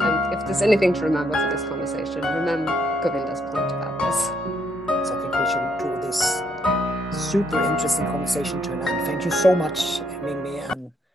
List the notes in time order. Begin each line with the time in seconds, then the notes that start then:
0.00 C#2 F5 C#6 F6
0.46 C#3
0.92 C#4
1.34 G#4 G#5 F6 G#6
1.79 C#4
2.23 C#5 F#5 F#6
2.67 G#4 F5 C#6 F6
3.13 C#4
3.55 C#3 D#5 D#6
4.00 A#1 C#5 A#5 C#6
4.45 F#3
4.88 C#4 D#5 D#6
5.33 A#4 F5 F6
5.79 F#4
6.21 A#4 F#5 F#6
6.64 B1 D#5 B5 D#6
7.12 D#3
7.53 B3 G#4 F5 C#6 F6
8.01 B1
8.45 F3
8.87 C#4 A#5 A#6
9.31 G#4 G#5 F6 G#6
9.79 F4
10.23 C#5
10.70 F#6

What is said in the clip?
And um, if there's anything to remember for this conversation, remember Govinda's point about this. So I think we should draw this super interesting conversation to an end. Thank you so much, Mimmi and